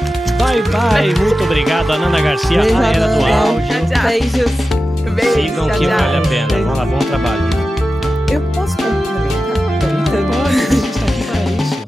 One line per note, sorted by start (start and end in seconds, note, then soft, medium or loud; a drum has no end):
0.00 0.13 D2 medium
0.00 0.45 F4 medium
0.15 muted fingered electric bass stroke soft
0.15 kick medium
0.15 closed hi-hat medium
0.27 0.50 A#1 medium
0.40 0.69 G#4 medium
0.40 kick medium
0.40 closed hi-hat medium
0.65 0.88 F#2 medium
0.65 0.90 A#4 medium
0.65 kick medium
0.65 closed hi-hat soft
0.91 1.18 D3 medium
0.91 1.15 A#4 medium
0.91 kick medium
0.91 snare soft
0.91 closed hi-hat medium
1.16 1.51 G1 loud
1.16 1.96 A4 loud
1.16 kick medium
1.16 closed hi-hat medium
1.41 snare soft
1.41 closed hi-hat soft
1.54 1.66 A#1 medium
1.66 snare medium
1.66 closed hi-hat medium
1.79 1.91 G1 medium
1.92 2.43 G4 medium
1.92 snare soft
1.92 closed hi-hat soft
2.04 2.27 D2 medium
2.18 closed hi-hat medium
2.43 2.66 A#1 medium
2.43 2.72 G4 medium
2.43 kick medium
2.43 closed hi-hat medium
2.69 2.94 G#1 medium
2.69 2.95 F4 medium
2.69 kick medium
2.69 snare soft
2.69 closed hi-hat medium
2.94 3.28 A1 loud
2.94 3.92 F4 medium
2.94 kick loud
2.94 closed hi-hat medium
3.19 snare soft
3.32 3.44 C#2 medium
3.44 muted fingered electric bass stroke soft
3.44 snare medium
3.57 3.69 A1 medium
3.70 snare medium
3.82 4.05 E2 medium
3.95 kick medium
3.95 snare medium
4.08 snare medium
4.20 4.43 C#2 medium
4.20 snare medium
4.34 snare medium
4.46 4.72 C#2 medium
4.46 snare medium
4.59 snare medium
4.71 5.06 D2 loud
4.71 5.11 D3 medium
4.71 5.11 G3 medium
4.71 5.11 C4 medium
4.71 5.11 F4 medium
4.71 5.11 A4 loud
4.71 6.49 D5 medium
4.71 6.49 F5 medium
4.71 6.49 C6 medium
4.71 6.49 E6 medium
4.71 kick loud
4.71 closed hi-hat medium
4.97 closed hi-hat medium
5.09 5.21 F2 medium
5.22 5.63 D3 medium
5.22 5.62 G3 medium
5.22 5.63 C4 soft
5.22 5.63 F4 medium
5.22 5.45 G4 medium
5.22 5.63 C5 medium
5.22 muted fingered electric bass stroke soft
5.22 snare medium
5.22 closed hi-hat medium
5.35 5.47 D2 medium
5.43 5.60 F4 medium
5.48 closed hi-hat medium
5.59 5.83 A1 medium
5.59 6.03 A4 medium
5.73 6.34 D3 medium
5.73 6.33 G3 medium
5.73 6.34 C4 medium
5.73 6.33 F4 medium
5.73 6.34 A4 medium
5.73 closed hi-hat medium
5.99 6.22 F2 medium
5.99 6.28 D5 loud
5.99 kick medium
5.99 closed hi-hat soft
6.24 6.51 D3 medium
6.24 6.53 C5 medium
6.24 kick medium
6.24 snare soft
6.24 closed hi-hat medium
6.49 6.84 A1 loud
6.49 6.90 F3 medium
6.49 6.90 A3 medium
6.49 6.90 C#4 medium
6.49 6.90 E4 medium
6.49 8.26 G4 medium
6.49 6.90 G4 medium
6.49 6.68 A4 medium
6.49 8.26 E5 medium
6.49 8.26 A5 medium
6.49 8.26 C#6 loud
6.49 kick medium
6.49 closed hi-hat medium
6.68 6.86 G4 medium
6.75 closed hi-hat medium
6.84 7.04 F4 medium
6.89 7.00 C#2 medium
7.00 7.41 F3 medium
7.00 7.40 A3 medium
7.00 7.41 C#4 soft
7.00 7.41 E4 soft
7.00 7.55 E4 medium
7.00 7.41 A4 medium
7.00 snare medium
7.00 closed hi-hat medium
7.14 7.25 A1 medium
7.26 kick medium
7.26 snare soft
7.26 closed hi-hat medium
7.39 7.62 E2 medium
7.51 8.11 F3 medium
7.51 8.11 A3 medium
7.51 8.11 C#4 medium
7.51 8.11 E4 medium
7.51 8.12 G4 medium
7.51 7.78 G4 medium
7.51 kick medium
7.51 closed hi-hat medium
7.77 8.00 C#2 medium
7.77 8.03 A4 medium
7.77 kick medium
7.77 closed hi-hat medium
8.03 8.28 C#2 medium
8.03 8.51 A4 medium
8.03 kick medium
8.03 snare soft
8.03 closed hi-hat medium
8.27 8.63 D2 loud
8.27 8.68 D3 medium
8.27 8.68 G3 medium
8.27 8.68 C4 medium
8.27 11.80 F4 medium
8.27 8.68 F4 medium
8.27 8.68 A4 medium
8.27 11.80 E5 medium
8.27 11.80 G5 medium
8.27 11.80 C6 medium
8.27 kick loud
8.27 closed hi-hat medium
8.54 closed hi-hat medium
8.67 8.78 F2 loud
8.79 9.19 D3 medium
8.79 9.19 G3 medium
8.79 9.19 C4 medium
8.79 9.19 F4 soft
8.79 9.19 G4 medium
8.79 9.04 G4 loud
8.79 muted fingered electric bass stroke soft
8.79 snare medium
8.79 closed hi-hat medium
8.92 9.03 D2 medium
9.05 9.33 G4 medium
9.05 closed hi-hat medium
9.17 9.40 A1 medium
9.30 9.90 D3 medium
9.30 9.90 G3 medium
9.30 9.90 C4 medium
9.30 9.90 F4 soft
9.30 9.90 A4 medium
9.30 9.70 A4 loud
9.30 snare soft
9.30 closed hi-hat medium
9.55 9.78 F2 medium
9.55 kick medium
9.55 closed hi-hat soft
9.69 9.82 F4 medium
9.81 10.08 D3 medium
9.81 10.08 E4 medium
9.81 kick medium
9.81 snare soft
9.81 closed hi-hat soft
10.06 10.41 D2 medium
10.06 10.46 D3 medium
10.06 10.46 G3 medium
10.06 10.46 C4 medium
10.06 11.08 D4 medium
10.06 10.46 F4 medium
10.06 10.46 G4 medium
10.06 kick medium
10.06 closed hi-hat medium
10.32 snare soft
10.44 10.56 F2 medium
10.44 snare soft
10.57 10.98 D3 medium
10.57 10.98 G3 medium
10.57 10.97 C4 soft
10.57 10.98 F4 medium
10.57 10.98 A4 medium
10.57 muted fingered electric bass stroke soft
10.57 snare medium
10.70 10.81 D2 medium
10.70 snare medium
10.83 snare medium
10.95 11.19 A1 medium
10.95 snare medium
11.08 11.68 D3 medium
11.08 11.68 G3 medium
11.08 11.68 C4 medium
11.08 11.68 F4 medium
11.08 11.68 C5 medium
11.08 kick loud
11.08 snare medium
11.21 snare medium
11.33 11.56 F2 medium
11.33 11.57 F5 medium
11.33 snare medium
11.46 snare medium
11.59 11.70 D3 medium
11.59 11.83 A5 medium
11.59 snare medium
11.72 snare medium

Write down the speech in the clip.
Bye, bye. Muito obrigado, Ananda Garcia, Beijo, a era do áudio. Tchau, tchau. Beijos. Beijos. Sigam tchau, que vale a pena. Vamos lá, bom trabalho, Nando. Eu posso complementar? Aproveitando? Pode, você está aqui para isso.